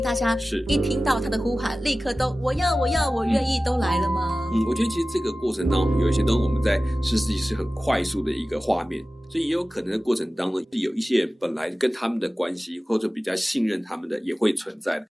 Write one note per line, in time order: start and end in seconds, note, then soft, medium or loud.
0.00 0.65 A1 medium
0.00 0.65 G3 soft
0.00 0.68 C4 soft
0.00 0.71 D4 soft
0.00 0.72 F4 soft
0.00 0.72 A4 soft
0.00 0.33 C5 medium
0.67 2.12 G1 medium
0.67 5.64 G3 soft
0.67 3.78 C4 soft
0.72 5.65 D4 soft
0.72 5.68 F4 soft
0.77 5.69 A4 medium
2.16 2.53 C2 soft
2.54 2.92 D2 medium
2.59 2.99 F5 medium
2.95 5.61 D2 medium
3.00 3.85 G5 medium
3.80 5.62 C4 soft
3.80 5.67 E4 soft
3.87 4.24 B5 medium
4.29 5.40 C6 medium
5.61 10.01 C3 soft
5.61 10.04 C4 soft
5.65 10.01 C2 medium
5.65 10.07 D4 soft
5.69 10.13 B3 soft
5.69 10.09 E4 soft
5.69 10.06 C6 medium